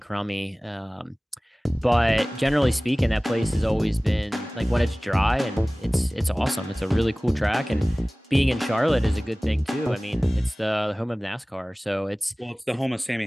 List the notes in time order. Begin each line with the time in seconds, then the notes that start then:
1.65 E1, kick, closed hi-hat, tambourine
1.81 closed hi-hat
1.92 kick, closed hi-hat, tambourine
2.09 G#1, closed hi-hat
2.19 snare, clap, closed hi-hat, tambourine
2.35 closed hi-hat
2.46 E1, open hi-hat
2.62 E1, kick, snare, closed hi-hat
2.72 closed hi-hat, tambourine
2.89 closed hi-hat
2.99 G#1, kick, closed hi-hat, tambourine
3.16 closed hi-hat
3.26 snare, clap, closed hi-hat, tambourine
3.43 G#1, closed hi-hat
3.53 G1, kick, open hi-hat, tambourine
3.70 G#1, closed hi-hat
3.80 A1, closed hi-hat, tambourine
3.96 closed hi-hat
4.06 A1, kick, closed hi-hat, tambourine
4.23 closed hi-hat
4.33 snare, clap, closed hi-hat, tambourine
4.50 closed hi-hat
4.60 B1, open hi-hat
4.76 kick, snare, closed hi-hat
4.86 closed hi-hat, tambourine
5.03 closed hi-hat
5.13 A1, kick, closed hi-hat, tambourine
5.30 closed hi-hat
5.40 snare, clap, closed hi-hat, tambourine
5.57 A2, kick, closed hi-hat
5.67 open hi-hat, tambourine
5.84 A#1, closed hi-hat
5.93 B1, kick, closed hi-hat, tambourine
6.10 closed hi-hat
6.20 kick, closed hi-hat, tambourine
6.37 D2, closed hi-hat
6.47 snare, clap, closed hi-hat, tambourine
6.64 closed hi-hat
6.74 B1, open hi-hat
6.90 B1, kick, snare, closed hi-hat
7.01 closed hi-hat, tambourine
7.18 closed hi-hat
7.28 D2, kick, closed hi-hat, tambourine
7.44 closed hi-hat
7.54 snare, clap, closed hi-hat, tambourine
7.71 D2, closed hi-hat
7.81 A1, kick, open hi-hat, tambourine
7.98 A#1, closed hi-hat
8.08 closed hi-hat, tambourine
8.25 closed hi-hat
8.35 B1, kick, closed hi-hat, tambourine
8.51 snare, closed hi-hat
8.61 snare, clap, closed hi-hat, tambourine
8.78 closed hi-hat
8.88 B1, open hi-hat
9.04 kick, snare, closed hi-hat
9.15 closed hi-hat, tambourine
9.32 closed hi-hat
9.42 D2, closed hi-hat, tambourine
9.59 closed hi-hat
9.69 snare, clap, closed hi-hat, tambourine
9.86 B2, closed hi-hat
9.96 open hi-hat, tambourine
10.12 A#1, closed hi-hat
10.23 B1, kick, crash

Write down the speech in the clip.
crummy. Um, but generally speaking, that place has always been like when it's dry and it's it's awesome. It's a really cool track, and being in Charlotte is a good thing too. I mean, it's the, home of NASCAR, so it's well, it's the home of Sammy